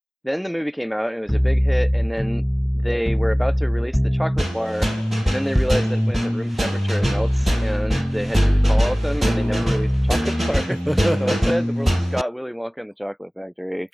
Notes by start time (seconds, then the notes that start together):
1.29 C2
2.17 C2
3.06 C2
3.93 C2
4.38 F2, brush sweep, kick, snare
4.81 A2, kick, snare, hi-hat pedal
5.11 snare
5.26 G2, brush sweep, kick, snare
5.56 kick
5.69 A2, kick, snare, hi-hat pedal
6.14 A#2, brush sweep, kick, snare
6.58 G2, kick, snare, hi-hat pedal
6.88 snare
7.02 C2, brush sweep, kick, snare
7.46 A#1, kick, snare, hi-hat pedal
7.90 F1, brush sweep, kick, snare
8.34 G1, kick, snare, hi-hat pedal
8.64 snare
8.78 A1, brush sweep, kick, snare
9.21 A#1, kick, snare, hi-hat pedal
9.52 snare
9.66 C2, brush sweep, kick, snare
10.10 D#2, kick, snare, hi-hat pedal
10.25 snare
10.39 snare
10.53 F2, brush sweep, kick, snare
10.97 G2, kick, snare, hi-hat pedal
11.27 snare
11.42 A#2, brush sweep, kick, snare
11.86 F2, kick, snare, hi-hat pedal
12.16 snare